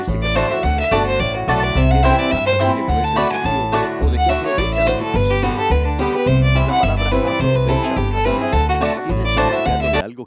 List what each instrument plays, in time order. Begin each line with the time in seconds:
0.07 upright bass A1, steel-string acoustic guitar A2
0.22 fiddle D5
0.36 steel-string acoustic guitar D3 A3 D4 F#4, mandolin A3 F#4 D5 A5, fiddle C5
0.52 steel-string acoustic guitar D4 F#4, fiddle E5
0.63 upright bass D2, steel-string acoustic guitar D3, fiddle F#5
0.80 fiddle E5
0.91 upright bass G1, steel-string acoustic guitar D3 A3 D4 F#4, mandolin A3 F#4 D5 A5, fiddle D5
1.07 fiddle C5
1.20 upright bass A1, steel-string acoustic guitar A2, fiddle D5
1.36 fiddle F#4
1.48 upright bass B1, steel-string acoustic guitar D3 A3 D4 F#4, mandolin A3 F#4 D5 A5, fiddle A4
1.63 fiddle D5
1.75 upright bass C2, steel-string acoustic guitar C3, fiddle E5
1.91 fiddle F#5
2.03 steel-string acoustic guitar E3 G3 C4 E4, mandolin C4 E4 C5 G5, fiddle E5
2.18 fiddle D5
2.31 upright bass G2, steel-string acoustic guitar G2, fiddle E5
2.46 fiddle C5
2.59 steel-string acoustic guitar E3 G3 C4 E4, mandolin C4 E4 C5 G5
2.88 upright bass D2, steel-string acoustic guitar D3, fiddle F#5
3.04 fiddle A5
3.16 steel-string acoustic guitar D3 A3 D4 F#4, mandolin A3 F#4 D5 A5, fiddle B5
3.32 fiddle G#5
3.44 upright bass A1, steel-string acoustic guitar A2, fiddle A5
3.72 steel-string acoustic guitar D3 A3 D4 F#4, mandolin A3 F#4 D5 A5
4.01 upright bass D2, steel-string acoustic guitar D3
4.17 fiddle F#5
4.29 steel-string acoustic guitar D3 A3 D4 F#4, fiddle E5
4.46 fiddle C#5
4.58 upright bass A1, steel-string acoustic guitar A2, fiddle D5
4.74 fiddle E5
4.86 steel-string acoustic guitar D3 A3 D4 F#4, fiddle C5
5.02 fiddle A4
5.14 upright bass G1, steel-string acoustic guitar G2, fiddle B4
5.31 fiddle G4
5.43 steel-string acoustic guitar D3 G3 B3 G4, fiddle F#4
5.58 steel-string acoustic guitar B3 G4, fiddle A4
5.70 upright bass D2, steel-string acoustic guitar D3, fiddle B4
5.86 fiddle D4
5.99 steel-string acoustic guitar D3 G3 B3 G4, fiddle G4
6.14 steel-string acoustic guitar B3 G4, fiddle B4
6.26 upright bass C2, steel-string acoustic guitar C3, fiddle C5
6.43 fiddle D5
6.55 steel-string acoustic guitar E3 G3 C4 E4, fiddle E5
6.71 fiddle F#5
6.83 upright bass G1, steel-string acoustic guitar G2, fiddle E5
6.98 fiddle D5
7.11 steel-string acoustic guitar E3 G3 C4 E4, fiddle B4
7.27 fiddle D5
7.40 upright bass C2, steel-string acoustic guitar C3, fiddle C5
7.56 fiddle B4
7.68 steel-string acoustic guitar E3 G3 C4 E4, fiddle A4
7.84 steel-string acoustic guitar C4 E4, fiddle G#4
7.96 upright bass G1, steel-string acoustic guitar G2, fiddle G4
8.12 fiddle A4
8.25 steel-string acoustic guitar E3 G3 C4 E4, fiddle B4
8.40 steel-string acoustic guitar C4 E4, fiddle G#4
8.52 upright bass D2, steel-string acoustic guitar D3, fiddle A4
8.69 fiddle F#4
8.81 steel-string acoustic guitar D3 A3 D4 F#4, mandolin A3 F#4 D5 A5
8.97 steel-string acoustic guitar D4 F#4
9.09 upright bass A1, steel-string acoustic guitar A2
9.25 fiddle D5
9.37 steel-string acoustic guitar D3 A3 D4 F#4, mandolin A3 F#4 D5 A5, fiddle C5
9.53 steel-string acoustic guitar D4 F#4, fiddle E5
9.65 upright bass D2, steel-string acoustic guitar D3, fiddle F#5
9.82 fiddle E5
9.93 steel-string acoustic guitar D3 A3 D4 F#4, mandolin A3 F#4 D5 A5, fiddle D5